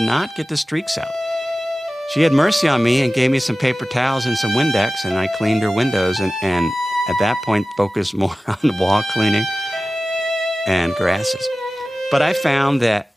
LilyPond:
\new Staff \with { instrumentName = "Violin" } { \time 6/8 \key g \mixolydian \tempo 4. = 56 g''8 r8 e''4. d''8~ | d''4 c''8 b'4 g''8~ | g''4 e''8 f''8 g''8 a''8 | b''2 r4 |
g''4. e''4. | d''8 c''8 b'8 c''4 r8 | }